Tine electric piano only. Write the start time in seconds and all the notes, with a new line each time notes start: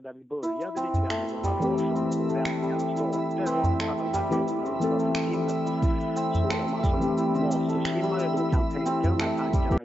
1.60 E3 A3 C4
1.64 G4
4.31 E3 A3 C4 G4
4.80 E3 A3 C4
4.84 A4
7.00 E3 A3 C4 G4
9.70 E3 A3 C4 G4